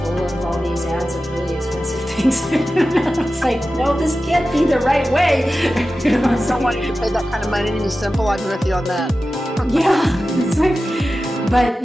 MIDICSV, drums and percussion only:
0, 0, Header, 1, 2, 480
1, 0, Start_track
1, 0, Key_signature, 0, "major"
1, 0, Tempo, 476190
1, 527, Time_signature, 4, 2, 24, 8
1, 11781, End_track
2, 0, Start_track
2, 0, Title_t, "Drums"
2, 50, Note_on_c, 9, 69, 41
2, 150, Note_off_c, 9, 69, 0
2, 175, Note_on_c, 9, 69, 21
2, 276, Note_off_c, 9, 69, 0
2, 289, Note_on_c, 9, 69, 71
2, 390, Note_off_c, 9, 69, 0
2, 414, Note_on_c, 9, 69, 31
2, 515, Note_off_c, 9, 69, 0
2, 530, Note_on_c, 9, 69, 43
2, 630, Note_off_c, 9, 69, 0
2, 654, Note_on_c, 9, 69, 21
2, 755, Note_off_c, 9, 69, 0
2, 769, Note_on_c, 9, 69, 71
2, 870, Note_off_c, 9, 69, 0
2, 895, Note_on_c, 9, 69, 31
2, 995, Note_off_c, 9, 69, 0
2, 1009, Note_on_c, 9, 69, 45
2, 1110, Note_off_c, 9, 69, 0
2, 1134, Note_on_c, 9, 69, 22
2, 1235, Note_off_c, 9, 69, 0
2, 1249, Note_on_c, 9, 69, 71
2, 1350, Note_off_c, 9, 69, 0
2, 1375, Note_on_c, 9, 69, 33
2, 1475, Note_off_c, 9, 69, 0
2, 1489, Note_on_c, 9, 69, 43
2, 1590, Note_off_c, 9, 69, 0
2, 1614, Note_on_c, 9, 69, 22
2, 1715, Note_off_c, 9, 69, 0
2, 1729, Note_on_c, 9, 69, 76
2, 1830, Note_off_c, 9, 69, 0
2, 1855, Note_on_c, 9, 69, 33
2, 1955, Note_off_c, 9, 69, 0
2, 1969, Note_on_c, 9, 69, 42
2, 2070, Note_off_c, 9, 69, 0
2, 2094, Note_on_c, 9, 69, 21
2, 2195, Note_off_c, 9, 69, 0
2, 2209, Note_on_c, 9, 69, 71
2, 2309, Note_off_c, 9, 69, 0
2, 2334, Note_on_c, 9, 69, 31
2, 2435, Note_off_c, 9, 69, 0
2, 2449, Note_on_c, 9, 69, 44
2, 2550, Note_off_c, 9, 69, 0
2, 2574, Note_on_c, 9, 69, 22
2, 2675, Note_off_c, 9, 69, 0
2, 2688, Note_on_c, 9, 69, 76
2, 2789, Note_off_c, 9, 69, 0
2, 2814, Note_on_c, 9, 69, 32
2, 2915, Note_off_c, 9, 69, 0
2, 2929, Note_on_c, 9, 69, 47
2, 3030, Note_off_c, 9, 69, 0
2, 3054, Note_on_c, 9, 69, 23
2, 3155, Note_off_c, 9, 69, 0
2, 3169, Note_on_c, 9, 69, 72
2, 3270, Note_off_c, 9, 69, 0
2, 3294, Note_on_c, 9, 69, 33
2, 3395, Note_off_c, 9, 69, 0
2, 3409, Note_on_c, 9, 69, 45
2, 3510, Note_off_c, 9, 69, 0
2, 3535, Note_on_c, 9, 69, 22
2, 3635, Note_off_c, 9, 69, 0
2, 3649, Note_on_c, 9, 69, 76
2, 3750, Note_off_c, 9, 69, 0
2, 3774, Note_on_c, 9, 69, 33
2, 3875, Note_off_c, 9, 69, 0
2, 3889, Note_on_c, 9, 69, 44
2, 3989, Note_off_c, 9, 69, 0
2, 4015, Note_on_c, 9, 69, 22
2, 4115, Note_off_c, 9, 69, 0
2, 4129, Note_on_c, 9, 69, 76
2, 4230, Note_off_c, 9, 69, 0
2, 4254, Note_on_c, 9, 69, 33
2, 4355, Note_off_c, 9, 69, 0
2, 4369, Note_on_c, 9, 69, 46
2, 4470, Note_off_c, 9, 69, 0
2, 4494, Note_on_c, 9, 69, 22
2, 4595, Note_off_c, 9, 69, 0
2, 4609, Note_on_c, 9, 69, 77
2, 4710, Note_off_c, 9, 69, 0
2, 4734, Note_on_c, 9, 69, 33
2, 4835, Note_off_c, 9, 69, 0
2, 4849, Note_on_c, 9, 69, 46
2, 4949, Note_off_c, 9, 69, 0
2, 4973, Note_on_c, 9, 69, 22
2, 5074, Note_off_c, 9, 69, 0
2, 5088, Note_on_c, 9, 69, 76
2, 5189, Note_off_c, 9, 69, 0
2, 5214, Note_on_c, 9, 69, 34
2, 5314, Note_off_c, 9, 69, 0
2, 5328, Note_on_c, 9, 69, 45
2, 5429, Note_off_c, 9, 69, 0
2, 5454, Note_on_c, 9, 69, 22
2, 5555, Note_off_c, 9, 69, 0
2, 5568, Note_on_c, 9, 69, 79
2, 5669, Note_off_c, 9, 69, 0
2, 5694, Note_on_c, 9, 69, 35
2, 5795, Note_off_c, 9, 69, 0
2, 5808, Note_on_c, 9, 69, 45
2, 5909, Note_off_c, 9, 69, 0
2, 5934, Note_on_c, 9, 69, 23
2, 6035, Note_off_c, 9, 69, 0
2, 6048, Note_on_c, 9, 69, 78
2, 6149, Note_off_c, 9, 69, 0
2, 6174, Note_on_c, 9, 69, 34
2, 6275, Note_off_c, 9, 69, 0
2, 6289, Note_on_c, 9, 69, 44
2, 6390, Note_off_c, 9, 69, 0
2, 6414, Note_on_c, 9, 69, 23
2, 6515, Note_off_c, 9, 69, 0
2, 6528, Note_on_c, 9, 69, 79
2, 6629, Note_off_c, 9, 69, 0
2, 6654, Note_on_c, 9, 69, 33
2, 6755, Note_off_c, 9, 69, 0
2, 6769, Note_on_c, 9, 69, 46
2, 6870, Note_off_c, 9, 69, 0
2, 6894, Note_on_c, 9, 69, 23
2, 6995, Note_off_c, 9, 69, 0
2, 7009, Note_on_c, 9, 69, 73
2, 7110, Note_off_c, 9, 69, 0
2, 7135, Note_on_c, 9, 69, 33
2, 7236, Note_off_c, 9, 69, 0
2, 7249, Note_on_c, 9, 69, 45
2, 7350, Note_off_c, 9, 69, 0
2, 7375, Note_on_c, 9, 69, 23
2, 7476, Note_off_c, 9, 69, 0
2, 7489, Note_on_c, 9, 69, 76
2, 7590, Note_off_c, 9, 69, 0
2, 7615, Note_on_c, 9, 69, 35
2, 7716, Note_off_c, 9, 69, 0
2, 7729, Note_on_c, 9, 69, 43
2, 7830, Note_off_c, 9, 69, 0
2, 7855, Note_on_c, 9, 69, 23
2, 7956, Note_off_c, 9, 69, 0
2, 7969, Note_on_c, 9, 69, 78
2, 8070, Note_off_c, 9, 69, 0
2, 8094, Note_on_c, 9, 69, 33
2, 8195, Note_off_c, 9, 69, 0
2, 8207, Note_on_c, 9, 36, 111
2, 8207, Note_on_c, 9, 42, 93
2, 8308, Note_off_c, 9, 36, 0
2, 8308, Note_off_c, 9, 42, 0
2, 8332, Note_on_c, 9, 42, 40
2, 8433, Note_off_c, 9, 42, 0
2, 8447, Note_on_c, 9, 46, 99
2, 8548, Note_off_c, 9, 46, 0
2, 8572, Note_on_c, 9, 42, 40
2, 8673, Note_off_c, 9, 42, 0
2, 8687, Note_on_c, 9, 36, 101
2, 8687, Note_on_c, 9, 42, 98
2, 8787, Note_off_c, 9, 42, 0
2, 8788, Note_off_c, 9, 36, 0
2, 8812, Note_on_c, 9, 42, 39
2, 8913, Note_off_c, 9, 42, 0
2, 8926, Note_on_c, 9, 46, 100
2, 9027, Note_off_c, 9, 46, 0
2, 9052, Note_on_c, 9, 42, 41
2, 9153, Note_off_c, 9, 42, 0
2, 9166, Note_on_c, 9, 42, 98
2, 9167, Note_on_c, 9, 36, 114
2, 9267, Note_off_c, 9, 42, 0
2, 9268, Note_off_c, 9, 36, 0
2, 9292, Note_on_c, 9, 42, 41
2, 9393, Note_off_c, 9, 42, 0
2, 9406, Note_on_c, 9, 46, 101
2, 9507, Note_off_c, 9, 46, 0
2, 9532, Note_on_c, 9, 42, 42
2, 9632, Note_off_c, 9, 42, 0
2, 9646, Note_on_c, 9, 42, 92
2, 9647, Note_on_c, 9, 36, 104
2, 9747, Note_off_c, 9, 42, 0
2, 9748, Note_off_c, 9, 36, 0
2, 9771, Note_on_c, 9, 42, 39
2, 9872, Note_off_c, 9, 42, 0
2, 9886, Note_on_c, 9, 46, 103
2, 9987, Note_off_c, 9, 46, 0
2, 10011, Note_on_c, 9, 42, 39
2, 10112, Note_off_c, 9, 42, 0
2, 10126, Note_on_c, 9, 42, 89
2, 10127, Note_on_c, 9, 36, 116
2, 10227, Note_off_c, 9, 42, 0
2, 10228, Note_off_c, 9, 36, 0
2, 10252, Note_on_c, 9, 42, 39
2, 10353, Note_off_c, 9, 42, 0
2, 10366, Note_on_c, 9, 46, 103
2, 10467, Note_off_c, 9, 46, 0
2, 10492, Note_on_c, 9, 42, 39
2, 10593, Note_off_c, 9, 42, 0
2, 10606, Note_on_c, 9, 42, 93
2, 10607, Note_on_c, 9, 36, 108
2, 10707, Note_off_c, 9, 36, 0
2, 10707, Note_off_c, 9, 42, 0
2, 10732, Note_on_c, 9, 42, 39
2, 10833, Note_off_c, 9, 42, 0
2, 10847, Note_on_c, 9, 46, 106
2, 10948, Note_off_c, 9, 46, 0
2, 10973, Note_on_c, 9, 42, 38
2, 11073, Note_off_c, 9, 42, 0
2, 11087, Note_on_c, 9, 36, 120
2, 11087, Note_on_c, 9, 42, 91
2, 11188, Note_off_c, 9, 36, 0
2, 11188, Note_off_c, 9, 42, 0
2, 11213, Note_on_c, 9, 42, 39
2, 11314, Note_off_c, 9, 42, 0
2, 11327, Note_on_c, 9, 46, 110
2, 11428, Note_off_c, 9, 46, 0
2, 11452, Note_on_c, 9, 42, 39
2, 11553, Note_off_c, 9, 42, 0
2, 11567, Note_on_c, 9, 36, 109
2, 11567, Note_on_c, 9, 42, 87
2, 11667, Note_off_c, 9, 36, 0
2, 11668, Note_off_c, 9, 42, 0
2, 11692, Note_on_c, 9, 42, 40
2, 11781, Note_off_c, 9, 42, 0
2, 11781, End_track
0, 0, End_of_file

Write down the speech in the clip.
full of all these ads of really expensive things. It's like, no, this can't be the right way. You know, I don't like- want you to pay that kind of money to be simple. I'm with you on that. yeah, like, but